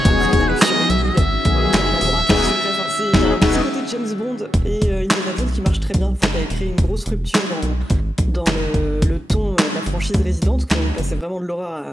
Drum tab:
CC |--------|x---x---|--------|--------|
HH |xxxxxxxo|--------|xxxxxxxx|xxxxxxxx|
CP |--x---x-|--------|--x---x-|--x---x-|
SD |--o---o-|o--oo---|--o---o-|--o---o-|
BD |oo--oo--|o--oo---|oo--oo--|o---oo-o|

CC |--------|
HH |xxxxxxxx|
CP |--x---x-|
SD |--o---o-|
BD |oo--oo--|